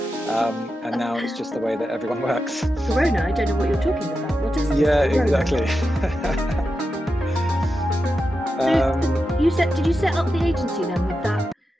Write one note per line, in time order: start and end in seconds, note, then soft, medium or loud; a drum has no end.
0.00 0.41 F3 medium
0.00 0.41 G#3 medium
0.00 0.41 C4 medium
0.00 0.37 G#4 medium
0.00 0.41 G5 medium
0.00 riser medium
0.12 0.23 D#4 medium
0.12 0.22 F4 medium
0.12 closed hi-hat medium
0.26 0.37 D#4 medium
0.26 0.40 G4 medium
0.26 closed hi-hat medium
0.41 0.60 C4 medium
0.68 0.78 D#4 medium
0.82 0.92 D#4 medium
0.96 1.06 C4 medium
1.10 1.20 A#3 medium
1.24 1.34 C4 medium
1.38 1.48 C#4 medium
1.51 1.62 D#4 medium
1.51 swell medium
1.66 1.76 C#4 medium
1.79 1.99 D#4 medium
2.07 2.27 F4 medium
2.35 2.45 D#4 medium
2.49 2.59 D#4 medium
2.62 3.95 C#2 medium
2.62 7.07 D#3 medium
2.62 2.73 D#4 medium
2.62 2.68 D#4 medium
2.62 kick loud
2.62 closed hi-hat soft
2.76 2.86 C#4 medium
2.76 5.74 C#4 medium
2.76 2.82 G#4 medium
2.90 3.01 D#4 medium
2.90 3.00 C#5 medium
2.90 3.20 G5 loud
2.90 closed hi-hat medium
3.04 3.14 C4 medium
3.04 3.10 D#5 loud
3.04 closed hi-hat medium
3.18 3.38 C#4 medium
3.18 3.28 D#4 medium
3.18 3.75 F5 loud
3.18 kick loud
3.18 closed hi-hat soft
3.32 4.85 G#4 medium
3.32 3.46 G#4 medium
3.46 3.52 D#4 loud
3.46 3.56 D#4 medium
3.46 closed hi-hat medium
3.60 3.80 C4 medium
3.60 3.66 G#4 medium
3.60 closed hi-hat soft
3.74 3.83 C#5 medium
3.74 4.29 D#5 loud
3.74 kick loud
3.74 closed hi-hat soft
3.88 4.08 C#4 medium
3.88 3.93 D#5 loud
4.01 4.11 D#4 medium
4.01 closed hi-hat medium
4.15 4.25 D#4 medium
4.15 4.29 G#4 medium
4.15 closed hi-hat soft
4.29 4.78 G#1 medium
4.29 4.39 C#4 medium
4.29 4.35 D#4 medium
4.29 4.59 C#5 medium
4.29 kick loud
4.29 closed hi-hat medium
4.43 4.53 C#4 medium
4.43 4.49 G#4 medium
4.57 4.67 D#4 medium
4.57 5.68 A#4 medium
4.57 4.66 C#5 medium
4.57 closed hi-hat medium
4.70 4.81 D#4 medium
4.70 4.77 D#5 loud
4.70 closed hi-hat medium
4.85 6.17 D#2 loud
4.85 4.94 D#4 medium
4.85 4.95 D#4 loud
4.85 kick loud
4.85 closed hi-hat medium
4.98 5.09 C#4 medium
4.98 5.12 G4 medium
5.03 7.07 G3 medium
5.12 5.18 D#4 medium
5.12 5.23 D#4 medium
5.12 closed hi-hat medium
5.26 5.37 C4 medium
5.26 5.32 G4 medium
5.26 closed hi-hat medium
5.40 8.53 A#3 medium
5.40 5.60 C#4 medium
5.40 5.50 A#4 medium
5.40 kick loud
5.40 closed hi-hat medium
5.54 5.60 D#5 loud
5.65 5.78 D#4 medium
5.65 11.52 A#4 medium
5.69 closed hi-hat medium
5.82 6.02 C4 medium
5.82 5.95 G4 medium
5.82 closed hi-hat soft
5.96 6.02 D#4 loud
5.96 kick loud
5.96 closed hi-hat soft
6.10 6.30 C#4 medium
6.10 6.16 G4 medium
6.24 6.73 D#1 medium
6.24 6.33 A#4 medium
6.24 closed hi-hat medium
6.38 6.48 D#4 medium
6.38 6.43 D#5 loud
6.38 closed hi-hat medium
6.51 6.62 C#4 medium
6.51 6.61 D#4 medium
6.51 kick loud
6.51 closed hi-hat soft
6.65 6.76 C#4 medium
6.65 6.79 G4 medium
6.79 6.85 D#4 loud
6.79 6.89 D#4 medium
6.79 closed hi-hat medium
6.93 7.03 D#4 medium
6.93 6.99 G4 medium
6.93 closed hi-hat medium
7.07 8.39 F2 loud
7.07 11.52 F3 medium
7.07 7.17 F4 medium
7.07 7.17 G#4 medium
7.07 kick loud
7.07 closed hi-hat soft
7.21 7.31 D#4 medium
7.21 7.27 C5 loud
7.33 11.53 G#3 medium
7.33 7.44 F4 medium
7.33 7.45 F4 medium
7.33 7.65 A#5 loud
7.33 closed hi-hat medium
7.38 11.52 C4 medium
7.49 7.59 C#4 medium
7.49 7.62 G4 medium
7.49 closed hi-hat medium
7.63 7.83 D#4 medium
7.63 7.68 F4 loud
7.63 8.20 G#5 loud
7.63 kick loud
7.63 closed hi-hat soft
7.77 7.82 G4 medium
7.90 8.01 F4 medium
7.90 8.00 G#4 medium
7.90 closed hi-hat medium
8.04 8.24 C4 medium
8.04 8.10 C5 loud
8.04 closed hi-hat medium
8.18 8.28 F4 medium
8.18 8.76 G5 loud
8.18 kick loud
8.18 closed hi-hat soft
8.32 8.52 C#4 medium
8.32 8.45 G4 medium
8.46 8.52 F4 loud
8.46 closed hi-hat medium
8.60 8.70 D#4 medium
8.60 8.66 G4 medium
8.60 closed hi-hat medium
8.74 9.23 D#2 medium
8.74 8.84 C#4 medium
8.74 8.83 G#4 medium
8.74 9.04 F5 medium
8.74 kick loud
8.74 closed hi-hat medium
8.88 8.98 C#4 medium
8.88 8.93 C5 loud
9.01 9.12 D#4 medium
9.01 9.11 F4 medium
9.01 10.13 C5 medium
9.01 closed hi-hat medium
9.15 9.26 D#4 medium
9.15 9.29 G4 medium
9.15 closed hi-hat medium
9.29 10.61 F2 medium
9.29 9.35 F4 loud
9.29 9.40 F4 medium
9.29 kick loud
9.29 closed hi-hat medium
9.43 9.53 D#4 medium
9.43 9.49 G4 medium
9.57 9.67 F4 medium
9.57 9.67 G#4 medium
9.57 closed hi-hat medium
9.71 9.81 C#4 medium
9.71 9.77 C5 loud
9.71 closed hi-hat medium
9.85 10.05 D#4 medium
9.85 9.94 F4 medium
9.85 kick loud
9.85 closed hi-hat soft
9.99 10.12 G4 medium
10.12 10.23 F4 medium
10.12 10.18 F4 loud
10.12 closed hi-hat medium
10.26 10.46 C4 medium
10.26 10.32 G4 medium
10.26 closed hi-hat soft
10.41 10.50 G#4 medium
10.41 kick loud
10.41 closed hi-hat soft
10.54 10.74 C#4 medium
10.54 10.60 C5 loud
10.68 10.78 G#4 medium
10.68 closed hi-hat medium
10.82 10.92 D#4 medium
10.82 10.88 G#4 medium
10.82 closed hi-hat medium
10.96 11.06 C#4 medium
10.96 11.02 G4 loud
10.96 kick loud
10.96 closed hi-hat medium
11.10 11.20 C#4 medium
11.10 11.23 F5 medium
11.24 11.43 G#2 medium
11.24 11.34 D#4 medium
11.24 11.37 G#4 medium
11.24 closed hi-hat medium
11.38 11.48 D#4 medium
11.38 11.44 F5 medium
11.38 closed hi-hat medium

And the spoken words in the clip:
Um, and now it's just the way that everyone works. Corona, I don't know what you're talking about. What is Yeah, exactly. So um, you set did you set up the agency then with that